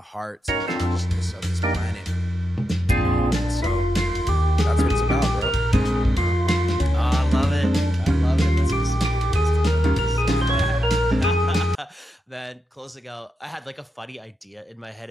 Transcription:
0.48 C#4 D#4 F#4 A#4, kick, ride
0.59 snare
0.68 C4 D4 F4 A4, snare
0.79 F2, hi-hat pedal, ride
0.99 ride
1.11 kick, ride
1.42 F2, cross-stick, hi-hat pedal, ride
1.62 A#3 D4 D#4 G4, ride
1.74 kick, ride
2.06 F2, hi-hat pedal, ride
2.58 mid tom
2.69 F2, snare, hi-hat pedal
2.89 A#2 C4 D4 F4 G#4, kick, crash
3.01 A#1, kick
3.32 D4, snare, hi-hat pedal, ride
3.62 F1 E4 F4, kick, ride
3.95 F4, snare, hi-hat pedal, ride
4.15 F1, ride
4.27 D#2 G4, kick, ride
4.58 G#4, snare, hi-hat pedal, ride
4.78 D#3 G3 C#4 F4
4.89 A#1 G#4, kick, ride
5.09 D#3 G3 C#4 F4 G4
5.22 snare, hi-hat pedal, ride
5.41 A#1 A#4, ride
5.54 A#1, kick, ride
5.73 G#3 C4 D4 G#4, kick, ride
5.85 hi-hat pedal
6.05 kick
6.16 F2 F4, kick, ride
6.48 F4, snare, hi-hat pedal, ride
6.68 snare, ride
6.80 D2 C#4, kick, ride
6.99 D4
7.12 snare, hi-hat pedal, ride
7.31 G#3 C4 D4, ride
7.43 F2, kick, ride
7.63 G#3 C4 D4
7.74 snare, hi-hat pedal, ride
7.94 ride
8.06 D#2 D#3 G3 C#4 F4, kick, ride
8.38 F4, snare, hi-hat pedal, ride
8.57 ride
8.69 A#1 G4, kick, ride
9.01 snare, hi-hat pedal, ride
9.05 G4
9.21 ride
9.33 D#2 G#4, kick, ride
9.64 A#4, snare, hi-hat pedal, ride
9.84 D#3 G3 C#4 F4, ride
9.96 A#1 A#4, kick, ride
10.18 G#4
10.27 D#3 G3 C#4 F4, snare, hi-hat pedal, ride
10.41 C5
10.47 C#5, ride
10.59 A#1, kick, ride
10.83 A#4
10.91 snare, hi-hat pedal, ride
11.11 G#3 C4 D4
11.22 F2 G#4, kick, ride
11.54 G#4, snare, hi-hat pedal, ride

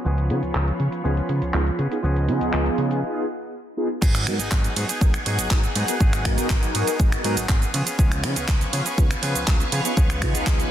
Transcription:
Already playing: F4 C#5 B5
0.04 C#2 F3 B3 C#4 G#4, shaker
0.18 closed hi-hat, shaker
0.30 C#3 B3 D#4 F4 G#4, open hi-hat
0.43 C#2, closed hi-hat, shaker
0.55 C#2, clap, shaker
0.68 closed hi-hat, shaker
0.80 C#3, open hi-hat
0.92 closed hi-hat, shaker
1.04 C#2 F3 B3 C#4 D#4 F4 G#4, shaker
1.17 closed hi-hat, shaker
1.29 C#3, open hi-hat
1.42 C#2, closed hi-hat, shaker
1.53 C#2 B3 D#4 F4 G#4, clap, shaker
1.67 closed hi-hat, shaker
1.78 C#3 B3 C#4 G#4 D#5, open hi-hat
1.91 B3 D#4 F4 G#4, closed hi-hat, shaker
2.03 C#2 F3 B3 C#4 G#4, shaker
2.16 closed hi-hat, shaker
2.27 C#3 B3 D#4 F4 G#4, open hi-hat
2.41 C#2, closed hi-hat, shaker
2.53 C#2, clap, shaker
2.66 closed hi-hat, shaker
2.78 C#3, open hi-hat
2.91 open hi-hat, shaker
3.02 B3 D#4 F4 G#4
3.77 B3 D#4 F4 G#4
4.02 G#1 F#3 B3 D#4 G#4 F#5 G#5, kick, crash, shaker
4.15 finger snap, closed hi-hat, shaker
4.27 G#2 B3 D#4 F#4 A#4, finger snap, open hi-hat
4.39 G#1 B3 D#4 G#4, closed hi-hat, shaker
4.51 G#1 F#3 B3, kick, clap, shaker
4.64 closed hi-hat, shaker
4.76 G#2 F#3 B3 D#4 G#4, open hi-hat, ride
4.89 B3 D#4 G#4, closed hi-hat, shaker
5.01 G#1 B3 D#4 F#4 A#4, kick, shaker
5.14 finger snap, closed hi-hat, shaker
5.26 G#2 F#3 B3 D#4 G#4, open hi-hat, ride
5.39 G#1, closed hi-hat, shaker
5.50 G#1 B3 D#4 F#4 G#4 A#4, kick, clap, shaker
5.63 B3 D#4 G#4, closed hi-hat, shaker
5.75 G#2 F#3 B3 D#4 G#4, open hi-hat, ride
5.88 B3 D#4 F#4 G#4 A#4, closed hi-hat, shaker
6.00 G#1 F#3 B3 D#4 G#4, kick, shaker
6.13 finger snap, closed hi-hat, shaker
6.24 G#2 B3 D#4 F#4 A#4, finger snap, kick, open hi-hat, ride
6.37 G#1 B3 D#4 G#4, closed hi-hat, shaker
6.50 G#1 F#3 B3 D#4 G#4, kick, clap, shaker
6.63 closed hi-hat, shaker
6.74 G#2 F#3 B3 D#4 G#4, open hi-hat, ride
6.87 B3 D#4 G#4, closed hi-hat, shaker
6.99 G#1 B3 D#4 F#4 A#4, kick, shaker
7.12 finger snap, closed hi-hat, shaker
7.24 G#2 F#3 B3 D#4 F#4 G#4 A#4, open hi-hat, ride
7.37 G#1, closed hi-hat, shaker
7.49 G#1 B3 D#4 F#4 G#4 A#4, kick, clap, shaker
7.61 B3 D#4 G#4, closed hi-hat, shaker
7.73 C#3 F3 B3 C#4 G#4 B4 F5 C#6, open hi-hat, ride
7.86 B3 C#4 G#4, closed hi-hat, shaker
7.98 C#2 F3 B3 C#4 G#4, kick, shaker
8.12 finger snap, closed hi-hat, shaker
8.23 C#3 B3 D#4 F4 G#4, finger snap, open hi-hat, ride
8.36 C#2 B3 C#4 G#4, closed hi-hat, shaker
8.48 C#2 F3 B3 C#4 G#4, kick, clap, shaker
8.61 closed hi-hat, shaker
8.72 C#3 F3 B3 C#4 G#4, open hi-hat, ride
8.85 B3 C#4 G#4, closed hi-hat, shaker
8.98 C#2 B3 D#4 F4 G#4, kick, shaker
9.11 finger snap, closed hi-hat, shaker
9.22 C#3 F3 B3 C#4 G#4, open hi-hat, ride
9.36 C#2, closed hi-hat, shaker
9.47 C#2 B3 C#4 D#4 F4 G#4, kick, clap, shaker
9.60 B3 C#4 G#4, closed hi-hat, shaker
9.72 C#3 F3 B3 C#4 G#4, open hi-hat, ride
9.84 B3 C#4 D#4 F4 G#4, closed hi-hat, shaker
9.97 C#2 F3 B3 C#4 G#4, kick, shaker
10.10 finger snap, closed hi-hat, shaker
10.21 C#3 B3 D#4 F4 G#4, finger snap, kick, open hi-hat, ride
10.34 C#2 B3 C#4 G#4, closed hi-hat, shaker
10.46 C#2 F3 B3 C#4 G#4, kick, clap, shaker
10.60 closed hi-hat, shaker

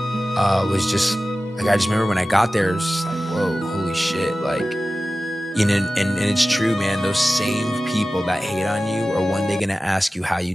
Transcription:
Already playing: B2 A3 D#4 B4 D#6
0.13 A3
0.63 D#4
1.10 A3
1.61 A3 D#4 F#4 C#6
2.37 F#6
2.41 D#6
2.59 E3 F#3 E4 G#4 B4 F#6
2.66 E6
3.12 B3
3.37 F#6
3.61 E4 E6
4.09 B3
4.59 B3 E4 F#4 G#6
5.55 B2 D#3 C#4 B4 D#5 F#6
6.04 B3
6.51 C#4 F#6
6.57 D#6
6.78 C#6
6.95 C#6 D#6
6.99 B3
7.12 B5 C#6
7.45 B3 C#4 F#4 D#6
7.52 C#6
8.20 B5 C#6
8.41 C#3 E3 D#4 C#5 B5
8.49 G#5
8.90 C#4
9.15 G#5
9.38 D#4

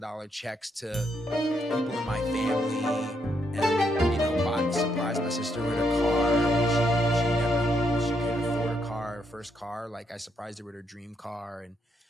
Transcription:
0.94 A#1 A#2, triangle
1.14 D4
1.31 D#4 A#4 D5 D#5 F5
1.52 D4 D5
1.70 C4 A#4 C5 D5 F5
1.90 A#3 A#4 D5
2.09 A#1 A#2 C4 C5
2.29 D4
2.48 A4 D5 F#5
2.67 D5
2.85 A4 D5 F#5
3.04 D5
3.24 G1 G2
3.42 D4
3.60 G4 A4 A#4 D5 G5 A5
3.79 G4 D5 G5
3.98 D#2 D#3 F4 G4 A#4 D#5 F5 G5
4.18 D#4 G4 A#4 D#5
4.37 F2 F3 D4 D5
4.56 C4 D#4 C5
4.75 D#4 A4 D#5 F5
4.96 D4 D5 D#5
5.09 D4
5.15 C4 A4 C5 D#5 F5
5.35 D#5
5.55 A#1 A#2 D4 F4 A#4 D5 F5
5.63 A#3
5.70 D4
5.77 F4
5.84 A#4
5.91 F5

